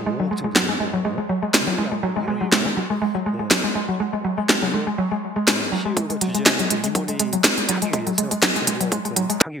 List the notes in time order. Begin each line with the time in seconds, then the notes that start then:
0.06 G#3
0.20 F#3
0.31 G#3
0.44 G#3
0.56 F#3, snare
0.69 G#3
0.80 G#3
0.94 F#3
1.05 G#3
1.18 G#3
1.29 F#3
1.43 G#3
1.54 G#3, snare
1.67 F#3
1.78 G#3
1.92 G#3
2.03 F#3
2.16 G#3
2.28 G#3
2.41 F#3
2.52 G#3, snare
2.66 G#3
2.77 F#3
2.90 G#3
3.02 G#3
3.15 F#3
3.26 G#3
3.39 G#3
3.51 F#3, snare
3.64 G#3
3.75 G#3
3.88 F#3
4.00 G#3
4.13 G#3
4.24 F#3
4.38 G#3
4.49 G#3, snare
4.62 F#3
4.74 G#3
4.87 G#3
4.98 F#3
5.12 G#3
5.36 G#3
5.47 G#3, snare
5.72 F#3
5.85 G#3
5.97 G#3, kick, closed hi-hat
6.10 G#3, closed hi-hat
6.21 F#3, closed hi-hat
6.35 G#3, closed hi-hat
6.46 G#3, kick, snare, closed hi-hat
6.59 F#3, closed hi-hat
6.70 G#3, closed hi-hat
6.84 G#3, closed hi-hat
6.95 F#3, kick, closed hi-hat
7.08 G#3, closed hi-hat
7.19 G#3, closed hi-hat
7.33 F#3, closed hi-hat
7.44 G#3, kick, snare, closed hi-hat
7.57 G#3, closed hi-hat
7.69 F#3, closed hi-hat
7.82 G#3, closed hi-hat
7.93 G#3, kick, closed hi-hat
8.07 F#3, closed hi-hat
8.18 G#3, closed hi-hat
8.31 G#3, closed hi-hat
8.43 F#3, kick, snare, closed hi-hat
8.56 G#3, closed hi-hat
8.67 G#3, closed hi-hat
8.80 F#3, closed hi-hat
8.92 G#3, kick, closed hi-hat
9.05 G#3, closed hi-hat
9.16 F#3, closed hi-hat
9.30 G#3, closed hi-hat